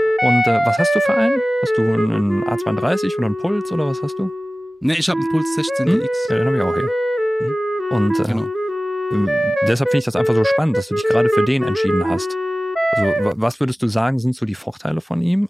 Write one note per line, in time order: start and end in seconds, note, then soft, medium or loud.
0.00 0.18 A4 medium
0.18 0.50 F#5 medium
0.48 0.78 F5 medium
0.78 1.07 D5 medium
1.06 1.37 C#5 medium
1.36 1.69 B4 medium
1.67 1.97 A4 medium
1.97 2.04 G#4 medium
2.13 2.20 F#4 medium
2.28 2.63 F4 medium
2.61 2.90 F#4 medium
2.90 3.24 G#4 soft
3.23 4.80 F#4 medium
5.11 5.71 E4 medium
5.69 5.84 C#5 medium
5.85 6.02 A4 medium
6.00 6.28 B4 medium
6.28 6.60 A4 medium
6.58 6.89 G#4 medium
6.88 7.19 B4 medium
7.18 7.50 A4 medium
7.48 7.81 G#4 medium
7.79 8.09 F#4 medium
8.09 8.22 E4 medium
8.38 8.56 F#4 medium
8.55 8.70 G#4 medium
8.68 9.26 F#4 medium
9.27 9.55 D5 medium
9.56 9.69 C#5 medium
9.85 9.98 B4 medium
10.15 10.43 A4 medium
10.44 10.57 C#5 medium
10.74 10.80 B4 medium
10.91 11.03 G#4 medium
11.03 11.31 A4 medium
11.32 11.45 G#4 medium
11.60 11.77 F#4 medium
11.76 11.87 A4 medium
11.88 12.02 G#4 medium
12.04 12.18 E4 medium
12.17 12.75 F#4 medium
12.76 13.06 E5 medium
13.04 13.21 D5 medium
13.19 13.32 B4 medium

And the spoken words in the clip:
Und äh, was hast du für einen? Hast du einen A32 oder einen Puls oder was hast du? Ne, ich habe einen Puls 16X. Ja, den habe ich auch hier. Mhm. Und äh, Genau. ähm, deshalb finde ich das einfach so spannend, dass du dich gerade für den entschieden hast. Also wa- was würdest du sagen, sind so die Vorteile von ihm?